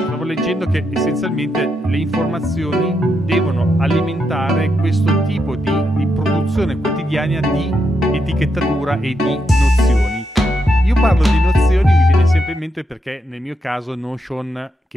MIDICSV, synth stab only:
0, 0, Header, 1, 2, 480
1, 0, Start_track
1, 0, Key_signature, 2, "minor"
1, 0, Tempo, 588235
1, 64, Time_signature, 4, 2, 24, 8
1, 10275, End_track
2, 0, Start_track
2, 0, Title_t, "Synth stab"
2, 0, Program_c, 0, 62
2, 64, Note_on_c, 0, 47, 83
2, 302, Note_on_c, 0, 57, 92
2, 304, Note_on_c, 0, 59, 82
2, 305, Note_on_c, 0, 62, 83
2, 306, Note_on_c, 0, 66, 96
2, 399, Note_off_c, 0, 57, 0
2, 400, Note_off_c, 0, 59, 0
2, 400, Note_off_c, 0, 62, 0
2, 401, Note_off_c, 0, 66, 0
2, 421, Note_off_c, 0, 47, 0
2, 541, Note_on_c, 0, 42, 85
2, 781, Note_on_c, 0, 59, 79
2, 782, Note_on_c, 0, 57, 86
2, 783, Note_on_c, 0, 62, 78
2, 784, Note_on_c, 0, 66, 97
2, 879, Note_off_c, 0, 57, 0
2, 879, Note_off_c, 0, 59, 0
2, 879, Note_off_c, 0, 62, 0
2, 880, Note_off_c, 0, 66, 0
2, 900, Note_off_c, 0, 42, 0
2, 1024, Note_on_c, 0, 47, 90
2, 1262, Note_on_c, 0, 57, 89
2, 1263, Note_on_c, 0, 59, 83
2, 1263, Note_on_c, 0, 62, 83
2, 1264, Note_on_c, 0, 66, 97
2, 1359, Note_off_c, 0, 57, 0
2, 1359, Note_off_c, 0, 59, 0
2, 1359, Note_off_c, 0, 62, 0
2, 1360, Note_off_c, 0, 66, 0
2, 1381, Note_off_c, 0, 47, 0
2, 1503, Note_on_c, 0, 42, 84
2, 1741, Note_on_c, 0, 57, 90
2, 1742, Note_on_c, 0, 59, 78
2, 1743, Note_on_c, 0, 62, 77
2, 1743, Note_on_c, 0, 66, 90
2, 1838, Note_off_c, 0, 57, 0
2, 1839, Note_off_c, 0, 59, 0
2, 1839, Note_off_c, 0, 62, 0
2, 1840, Note_off_c, 0, 66, 0
2, 1860, Note_off_c, 0, 42, 0
2, 1984, Note_on_c, 0, 40, 91
2, 2222, Note_on_c, 0, 55, 91
2, 2223, Note_on_c, 0, 59, 80
2, 2224, Note_on_c, 0, 64, 78
2, 2225, Note_on_c, 0, 66, 96
2, 2319, Note_off_c, 0, 55, 0
2, 2320, Note_off_c, 0, 59, 0
2, 2320, Note_off_c, 0, 64, 0
2, 2320, Note_off_c, 0, 66, 0
2, 2341, Note_off_c, 0, 40, 0
2, 2465, Note_on_c, 0, 47, 88
2, 2706, Note_on_c, 0, 55, 85
2, 2706, Note_on_c, 0, 59, 78
2, 2707, Note_on_c, 0, 64, 82
2, 2708, Note_on_c, 0, 66, 92
2, 2801, Note_off_c, 0, 55, 0
2, 2801, Note_off_c, 0, 59, 0
2, 2802, Note_off_c, 0, 64, 0
2, 2802, Note_off_c, 0, 66, 0
2, 2822, Note_off_c, 0, 47, 0
2, 2945, Note_on_c, 0, 40, 88
2, 3183, Note_on_c, 0, 55, 88
2, 3185, Note_on_c, 0, 59, 84
2, 3185, Note_on_c, 0, 64, 81
2, 3187, Note_on_c, 0, 66, 98
2, 3280, Note_off_c, 0, 55, 0
2, 3280, Note_off_c, 0, 59, 0
2, 3281, Note_off_c, 0, 64, 0
2, 3281, Note_off_c, 0, 66, 0
2, 3301, Note_off_c, 0, 40, 0
2, 3427, Note_on_c, 0, 47, 89
2, 3664, Note_on_c, 0, 55, 89
2, 3665, Note_on_c, 0, 59, 79
2, 3665, Note_on_c, 0, 64, 80
2, 3667, Note_on_c, 0, 66, 97
2, 3760, Note_off_c, 0, 55, 0
2, 3761, Note_off_c, 0, 59, 0
2, 3761, Note_off_c, 0, 64, 0
2, 3761, Note_off_c, 0, 66, 0
2, 3783, Note_off_c, 0, 47, 0
2, 3906, Note_on_c, 0, 43, 88
2, 4144, Note_on_c, 0, 55, 90
2, 4145, Note_on_c, 0, 57, 81
2, 4146, Note_on_c, 0, 62, 86
2, 4146, Note_on_c, 0, 67, 99
2, 4240, Note_off_c, 0, 55, 0
2, 4240, Note_off_c, 0, 57, 0
2, 4241, Note_off_c, 0, 62, 0
2, 4241, Note_off_c, 0, 67, 0
2, 4262, Note_off_c, 0, 43, 0
2, 4385, Note_on_c, 0, 38, 86
2, 4624, Note_on_c, 0, 55, 86
2, 4625, Note_on_c, 0, 57, 80
2, 4626, Note_on_c, 0, 62, 80
2, 4626, Note_on_c, 0, 67, 98
2, 4720, Note_off_c, 0, 55, 0
2, 4720, Note_off_c, 0, 57, 0
2, 4721, Note_off_c, 0, 62, 0
2, 4721, Note_off_c, 0, 67, 0
2, 4742, Note_off_c, 0, 38, 0
2, 4865, Note_on_c, 0, 43, 87
2, 5104, Note_on_c, 0, 55, 85
2, 5105, Note_on_c, 0, 57, 84
2, 5106, Note_on_c, 0, 62, 80
2, 5107, Note_on_c, 0, 67, 100
2, 5200, Note_off_c, 0, 55, 0
2, 5200, Note_off_c, 0, 57, 0
2, 5201, Note_off_c, 0, 62, 0
2, 5201, Note_off_c, 0, 67, 0
2, 5221, Note_off_c, 0, 43, 0
2, 5346, Note_on_c, 0, 38, 88
2, 5586, Note_on_c, 0, 55, 87
2, 5587, Note_on_c, 0, 57, 78
2, 5587, Note_on_c, 0, 62, 78
2, 5589, Note_on_c, 0, 67, 92
2, 5681, Note_off_c, 0, 55, 0
2, 5681, Note_off_c, 0, 57, 0
2, 5681, Note_off_c, 0, 62, 0
2, 5682, Note_off_c, 0, 67, 0
2, 5702, Note_off_c, 0, 38, 0
2, 5827, Note_on_c, 0, 38, 90
2, 6065, Note_on_c, 0, 57, 89
2, 6067, Note_on_c, 0, 61, 82
2, 6067, Note_on_c, 0, 62, 84
2, 6068, Note_on_c, 0, 66, 98
2, 6160, Note_off_c, 0, 57, 0
2, 6161, Note_off_c, 0, 61, 0
2, 6162, Note_off_c, 0, 62, 0
2, 6162, Note_off_c, 0, 66, 0
2, 6183, Note_off_c, 0, 38, 0
2, 6306, Note_on_c, 0, 45, 89
2, 6545, Note_on_c, 0, 57, 86
2, 6545, Note_on_c, 0, 61, 79
2, 6545, Note_on_c, 0, 62, 80
2, 6547, Note_on_c, 0, 66, 95
2, 6640, Note_off_c, 0, 57, 0
2, 6640, Note_off_c, 0, 61, 0
2, 6641, Note_off_c, 0, 62, 0
2, 6641, Note_off_c, 0, 66, 0
2, 6662, Note_off_c, 0, 45, 0
2, 6786, Note_on_c, 0, 38, 89
2, 7025, Note_on_c, 0, 57, 88
2, 7026, Note_on_c, 0, 61, 81
2, 7027, Note_on_c, 0, 62, 82
2, 7027, Note_on_c, 0, 66, 100
2, 7120, Note_off_c, 0, 57, 0
2, 7121, Note_off_c, 0, 61, 0
2, 7121, Note_off_c, 0, 62, 0
2, 7122, Note_off_c, 0, 66, 0
2, 7142, Note_off_c, 0, 38, 0
2, 7266, Note_on_c, 0, 45, 88
2, 7504, Note_on_c, 0, 57, 91
2, 7505, Note_on_c, 0, 61, 80
2, 7505, Note_on_c, 0, 62, 79
2, 7506, Note_on_c, 0, 66, 98
2, 7600, Note_off_c, 0, 57, 0
2, 7600, Note_off_c, 0, 61, 0
2, 7600, Note_off_c, 0, 62, 0
2, 7601, Note_off_c, 0, 66, 0
2, 7622, Note_off_c, 0, 45, 0
2, 7983, Note_on_c, 0, 57, 79
2, 7984, Note_on_c, 0, 59, 71
2, 7985, Note_on_c, 0, 62, 71
2, 7987, Note_on_c, 0, 66, 85
2, 8079, Note_off_c, 0, 57, 0
2, 8080, Note_off_c, 0, 59, 0
2, 8080, Note_off_c, 0, 62, 0
2, 8081, Note_off_c, 0, 66, 0
2, 8463, Note_on_c, 0, 57, 74
2, 8465, Note_on_c, 0, 59, 68
2, 8465, Note_on_c, 0, 62, 72
2, 8466, Note_on_c, 0, 66, 82
2, 8559, Note_off_c, 0, 57, 0
2, 8560, Note_off_c, 0, 59, 0
2, 8560, Note_off_c, 0, 62, 0
2, 8561, Note_off_c, 0, 66, 0
2, 8944, Note_on_c, 0, 57, 77
2, 8945, Note_on_c, 0, 59, 68
2, 8945, Note_on_c, 0, 62, 67
2, 8946, Note_on_c, 0, 66, 83
2, 9040, Note_off_c, 0, 57, 0
2, 9040, Note_off_c, 0, 59, 0
2, 9040, Note_off_c, 0, 62, 0
2, 9041, Note_off_c, 0, 66, 0
2, 9423, Note_on_c, 0, 57, 76
2, 9424, Note_on_c, 0, 62, 67
2, 9425, Note_on_c, 0, 59, 69
2, 9426, Note_on_c, 0, 66, 80
2, 9519, Note_off_c, 0, 57, 0
2, 9520, Note_off_c, 0, 59, 0
2, 9520, Note_off_c, 0, 62, 0
2, 9521, Note_off_c, 0, 66, 0
2, 9902, Note_on_c, 0, 55, 76
2, 9902, Note_on_c, 0, 59, 71
2, 9904, Note_on_c, 0, 64, 71
2, 9905, Note_on_c, 0, 66, 85
2, 9999, Note_off_c, 0, 55, 0
2, 9999, Note_off_c, 0, 59, 0
2, 10000, Note_off_c, 0, 64, 0
2, 10000, Note_off_c, 0, 66, 0
2, 10275, End_track
0, 0, End_of_file